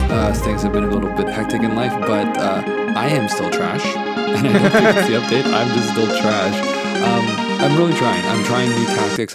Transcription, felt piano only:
0.09 0.65 A#4 medium
0.74 1.29 G#4 medium
2.02 2.58 A#4 medium
2.66 3.07 G#4 medium
3.09 3.50 C5 medium
3.52 4.08 G#4 medium
4.17 4.72 G#4 medium
5.45 6.01 G#4 medium
6.09 6.50 C5 medium
6.52 6.93 C#5 medium
6.95 7.51 G4 medium
7.59 8.15 F4 medium
8.88 9.16 G4 medium

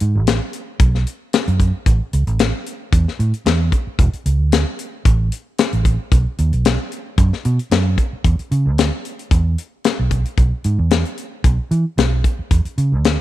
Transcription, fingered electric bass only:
0.01 0.17 G#2 medium
0.15 0.38 A1 medium
0.80 1.03 B1 medium
1.48 1.71 F#2 medium
1.86 1.99 A1 medium
2.13 2.26 C#2 medium
2.27 2.50 A1 medium
2.93 3.05 E2 loud
3.19 3.32 A2 loud
3.46 3.69 E2 loud
3.87 muted fingered electric bass stroke soft
3.99 4.11 E1 loud
4.14 muted fingered electric bass stroke soft
4.26 4.40 C#2 medium
4.40 4.63 D2 medium
5.06 5.29 A1 medium
5.73 5.96 A1 loud
6.12 6.24 B1 loud
6.39 6.51 D#2 medium
6.53 6.76 B1 medium
7.18 7.31 F#2 loud
7.45 7.58 B2 loud
7.71 7.95 F#2 loud
8.13 muted fingered electric bass stroke soft
8.25 8.37 E2 medium
8.39 muted fingered electric bass stroke soft
8.51 8.67 C#3 medium
8.66 8.89 D2 medium
9.31 9.55 E2 medium
9.99 10.23 B1 medium
10.38 10.51 B1 medium
10.65 10.77 G#2 medium
10.79 11.02 E2 medium
11.44 11.57 B1 loud
11.71 11.84 E3 medium
11.97 12.21 B1 loud
12.39 muted fingered electric bass stroke soft
12.51 12.64 E2 medium
12.65 muted fingered electric bass stroke soft
12.78 12.94 C#3 medium
12.92 13.16 D2 medium

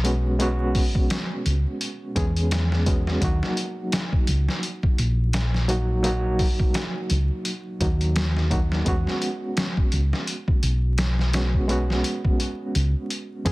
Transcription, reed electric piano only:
0.04 0.36 G#3 loud
0.04 0.36 B3 medium
0.04 0.37 C#4 medium
0.04 0.37 F#4 loud
0.39 2.12 G#3 medium
0.39 2.13 B3 medium
0.39 2.13 C#4 medium
0.39 2.14 F#4 loud
2.16 2.83 G#3 medium
2.16 2.83 B3 medium
2.16 2.83 C#4 medium
2.16 2.84 G#4 loud
2.86 3.18 G#3 medium
2.86 3.18 B3 medium
2.86 3.19 C#4 medium
2.86 3.19 F#4 medium
3.21 5.65 F#3 medium
3.21 5.65 A#3 medium
3.21 5.66 D#4 medium
3.21 5.67 F#4 loud
5.68 6.00 F#3 loud
5.68 6.01 A#3 medium
5.68 6.01 D#4 medium
5.68 6.01 F#4 loud
6.03 7.76 F#3 medium
6.03 7.77 A#3 medium
6.03 7.78 D#4 medium
6.03 7.78 F#4 loud
7.81 8.48 F#3 medium
7.81 8.48 A#3 medium
7.81 8.48 D#4 medium
7.81 8.49 F#4 medium
8.51 8.83 F#3 medium
8.51 8.83 A#3 medium
8.51 8.83 D#4 medium
8.51 8.84 F#4 medium
8.85 11.29 G#3 medium
8.85 11.30 B3 medium
8.85 11.31 C#4 medium
8.85 11.31 F#4 loud
11.33 11.65 G#3 medium
11.33 11.66 B3 medium
11.33 11.66 C#4 medium
11.33 11.66 F#4 loud
11.68 13.41 G#3 medium
11.68 13.42 B3 medium
11.68 13.43 C#4 medium
11.68 13.43 F#4 medium
13.45 13.51 G#3 medium
13.45 13.51 B3 medium
13.45 13.51 C#4 medium
13.45 13.51 G#4 loud

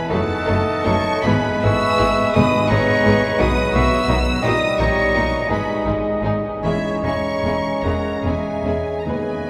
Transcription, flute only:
0.09 0.86 F#5 loud
0.85 1.27 A5 loud
1.25 1.66 G#5 loud
1.64 2.34 C#6 loud
2.35 2.70 B5 loud
2.69 3.40 A#5 loud
3.38 3.71 B5 loud
3.71 4.17 C#6 loud
4.41 4.76 A#5 loud
4.78 5.49 A#5 loud
5.48 5.84 G#5 medium
6.64 7.05 C#5 medium
7.04 7.86 A#5 medium
7.84 8.25 F#5 medium
8.24 9.07 E5 medium
9.08 9.49 D#5 medium

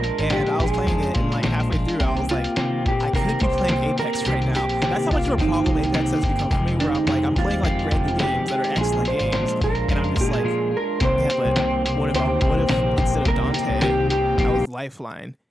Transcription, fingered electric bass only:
0.00 0.10 A#1 medium
0.19 0.41 G#1 medium
0.60 0.88 A#1 medium
0.87 1.10 F2 medium
1.16 1.38 A#2 medium
1.44 1.67 A#1 medium
1.73 1.85 A#1 medium
2.00 2.45 C2 medium
2.57 2.80 C3 medium
2.86 3.08 A#2 medium
3.14 3.36 C3 medium
3.42 3.86 C2 medium
4.26 4.70 C2 medium
4.70 4.92 A#1 medium
5.11 5.40 C2 medium
5.38 5.61 G1 medium
5.67 6.12 C2 loud
6.23 6.46 G1 medium
6.51 6.96 F1 medium
7.07 7.29 F2 medium
7.37 7.64 D#2 medium
7.64 7.94 F2 loud
7.92 8.37 F1 medium
8.77 9.12 A#1 medium
9.20 9.43 G#1 medium
9.62 9.84 A#1 medium
9.89 10.11 F2 medium
10.17 10.40 A#2 loud
11.01 11.24 C2 medium
11.45 12.11 C2 medium
12.14 12.36 D2 loud
12.42 12.64 C2 loud
12.70 12.92 A#1 medium
12.98 13.21 A#1 medium
13.26 13.48 C2 loud
13.70 14.35 C2 loud
14.38 14.61 A#1 medium

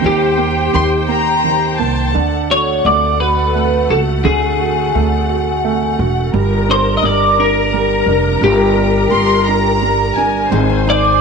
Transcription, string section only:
0.00 2.10 C5 medium
0.00 2.09 G5 medium
2.15 6.30 A3 medium
2.15 6.30 F#5 medium
6.35 10.48 A#4 medium
6.35 10.48 A#5 medium
10.51 11.21 C5 medium
10.51 11.21 G#5 medium

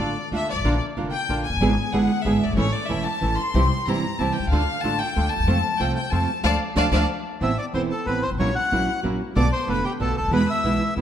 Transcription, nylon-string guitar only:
0.00 0.17 D3 medium
0.00 0.17 A3 medium
0.00 0.17 D4 medium
0.00 0.17 F4 medium
0.32 0.49 D3 soft
0.32 0.49 A3 soft
0.32 0.50 D4 medium
0.32 0.50 F4 medium
0.65 0.74 D3 medium
0.65 0.74 A#3 medium
0.65 0.74 D4 medium
0.65 0.74 F4 medium
0.97 1.14 D3 medium
0.97 1.14 A#3 medium
0.97 1.14 D4 medium
0.97 1.14 F4 medium
1.29 1.46 D3 medium
1.29 1.46 A#3 medium
1.29 1.46 D4 medium
1.29 1.46 F4 medium
1.61 1.70 D3 medium
1.61 1.70 G#3 medium
1.61 1.70 B3 medium
1.61 1.70 E4 medium
1.61 1.71 G#4 medium
1.92 2.09 D3 medium
1.92 2.10 G#3 medium
1.92 2.10 B3 medium
1.92 2.10 E4 medium
1.92 2.10 G#4 medium
2.25 2.42 D3 medium
2.25 2.42 G#3 medium
2.25 2.42 B3 medium
2.25 2.42 E4 medium
2.25 2.42 G#4 medium
2.57 2.66 E3 medium
2.57 2.66 A3 medium
2.57 2.66 C#4 medium
2.57 2.67 E4 medium
2.89 3.06 E3 medium
2.89 3.06 A3 medium
2.89 3.06 C#4 medium
2.89 3.07 E4 medium
3.21 3.39 E3 medium
3.21 3.39 A3 medium
3.21 3.39 C#4 soft
3.21 3.39 E4 medium
3.55 3.64 C3 medium
3.55 3.64 E3 medium
3.55 3.64 G3 medium
3.55 3.64 C4 medium
3.55 3.64 E4 medium
3.87 4.04 C3 medium
3.87 4.04 E3 medium
3.87 4.05 G3 medium
3.87 4.04 C4 medium
3.87 4.05 E4 medium
4.19 4.36 C3 medium
4.19 4.36 E3 medium
4.19 4.37 G3 medium
4.19 4.37 C4 medium
4.19 4.37 E4 medium
4.52 4.61 D3 medium
4.52 4.61 A3 medium
4.52 4.61 D4 medium
4.52 4.61 F4 medium
4.84 5.01 D3 medium
4.84 5.01 A3 medium
4.84 5.01 D4 medium
4.84 5.01 F4 medium
5.16 5.33 D3 medium
5.16 5.33 A3 medium
5.16 5.33 D4 medium
5.16 5.33 F4 medium
5.47 5.56 C3 medium
5.47 5.57 F3 medium
5.47 5.57 A3 loud
5.47 5.57 C4 medium
5.47 5.57 F4 medium
5.79 5.97 C3 medium
5.79 5.97 F3 medium
5.79 5.97 A3 medium
5.79 5.97 C4 medium
5.79 5.97 F4 medium
6.12 6.29 C3 medium
6.12 6.29 F3 medium
6.12 6.29 A3 medium
6.12 6.29 C4 medium
6.12 6.29 F4 medium
6.44 6.54 F3 medium
6.44 6.54 A3 loud
6.44 6.54 D4 medium
6.76 6.87 F3 medium
6.76 6.86 A3 medium
6.76 6.86 D4 medium
6.92 7.03 F3 medium
6.92 7.03 A3 medium
6.92 7.03 D4 medium
7.41 7.51 E3 medium
7.41 7.51 B3 medium
7.41 7.51 C4 medium
7.41 7.51 E4 medium
7.74 7.91 E3 medium
7.74 7.92 B3 medium
7.74 7.91 C4 medium
7.74 7.92 E4 medium
8.07 8.24 E3 medium
8.07 8.24 B3 medium
8.07 8.24 C4 medium
8.07 8.25 E4 soft
8.40 8.49 F#3 medium
8.40 8.49 A#3 medium
8.40 8.49 C#4 medium
8.40 8.49 E4 medium
8.72 8.89 F#3 medium
8.72 8.89 A#3 medium
8.72 8.89 C#4 medium
8.72 8.89 E4 medium
9.03 9.20 F#3 medium
9.03 9.21 A#3 medium
9.03 9.21 C#4 medium
9.03 9.21 E4 medium
9.35 9.44 B2 medium
9.35 9.45 D3 medium
9.35 9.45 A3 medium
9.35 9.45 B3 medium
9.35 9.45 F4 medium
9.68 9.84 B2 medium
9.68 9.85 D3 medium
9.68 9.85 A3 medium
9.68 9.85 B3 medium
9.68 9.85 F4 medium
10.00 10.17 B2 soft
10.00 10.17 D3 medium
10.00 10.17 A3 medium
10.00 10.17 B3 medium
10.00 10.17 F4 medium
10.32 10.41 B2 medium
10.32 10.41 E3 medium
10.32 10.41 G#3 medium
10.32 10.41 B3 medium
10.32 10.41 E4 medium
10.64 10.81 B2 medium
10.64 10.81 E3 medium
10.64 10.81 G#3 medium
10.64 10.82 B3 medium
10.64 10.82 E4 medium
10.97 11.01 B2 soft
10.97 11.01 E3 soft
10.97 11.01 G#3 soft
10.97 11.01 B3 medium
10.97 11.01 E4 medium

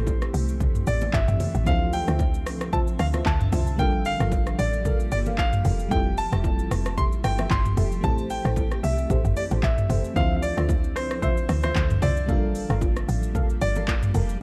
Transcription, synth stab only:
1.66 2.04 F4 loud
1.66 2.04 C5 medium
1.66 2.04 E5 loud
2.08 2.16 F4 medium
2.08 2.17 C5 medium
2.08 2.17 E5 medium
2.73 2.83 F4 loud
2.73 2.84 C5 medium
2.73 2.84 E5 loud
3.14 3.23 F4 medium
3.14 3.23 C5 medium
3.14 3.23 E5 medium
3.52 3.63 F4 medium
3.52 3.63 C5 medium
3.52 3.63 E5 medium
3.79 4.17 A4 loud
3.79 4.17 A#4 medium
3.79 4.17 F5 loud
4.20 4.29 A4 medium
4.20 4.29 A#4 medium
4.20 4.29 F5 medium
4.85 4.96 A4 loud
4.85 4.96 A#4 medium
4.85 4.96 F5 loud
5.26 5.35 A4 medium
5.26 5.35 A#4 medium
5.26 5.35 F5 medium
5.65 5.76 A4 medium
5.65 5.76 A#4 medium
5.65 5.76 F5 medium
5.91 6.29 G4 loud
5.91 6.29 A4 medium
5.91 6.29 E5 loud
6.32 6.41 G4 medium
6.32 6.41 A4 medium
6.32 6.42 E5 medium
6.97 7.08 G4 loud
6.97 7.08 A4 medium
6.97 7.09 E5 loud
7.39 7.47 G4 medium
7.39 7.48 A4 medium
7.39 7.48 E5 medium
7.77 7.88 G4 medium
7.77 7.88 A4 medium
7.77 7.88 E5 medium
8.04 8.41 G4 medium
8.04 8.41 A4 medium
8.04 8.42 C5 loud
8.45 8.54 G4 medium
8.45 8.54 A4 medium
8.45 8.54 C5 medium
9.10 9.21 G4 loud
9.10 9.21 A4 medium
9.10 9.21 C5 loud
9.51 9.60 G4 medium
9.51 9.60 A4 medium
9.51 9.60 C5 medium
9.89 10.00 G4 medium
9.89 10.00 A4 medium
9.89 10.01 C5 medium
10.16 10.54 F4 medium
10.16 10.54 C5 medium
10.16 10.54 E5 loud
10.57 10.66 F4 medium
10.57 10.66 C5 medium
10.57 10.66 E5 medium
11.22 11.33 F4 loud
11.22 11.33 C5 medium
11.22 11.33 E5 loud
11.63 11.72 F4 medium
11.63 11.72 C5 medium
11.63 11.73 E5 medium
12.02 12.13 F4 medium
12.02 12.13 C5 medium
12.02 12.13 E5 medium
12.28 12.66 A4 loud
12.28 12.66 A#4 medium
12.28 12.66 F5 loud
12.70 12.79 A4 medium
12.70 12.79 A#4 medium
12.70 12.79 F5 medium
13.35 13.45 A4 medium
13.35 13.46 A#4 medium
13.35 13.46 F5 loud
13.76 13.85 A4 medium
13.76 13.85 A#4 medium
13.76 13.85 F5 medium
14.14 14.25 A4 medium
14.14 14.25 A#4 medium
14.14 14.25 F5 medium

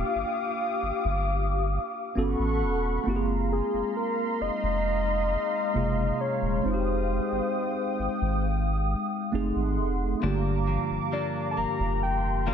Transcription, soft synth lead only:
0.00 1.95 F5 loud
3.52 3.93 G#4 loud
3.97 4.43 A#4 loud
4.42 6.22 D#5 loud
6.21 6.67 C#5 loud
6.65 8.44 C5 loud
11.13 11.48 D5 loud
11.51 11.60 A5 medium
11.58 12.02 A#5 loud
12.03 12.44 G5 loud
12.48 12.54 F5 loud

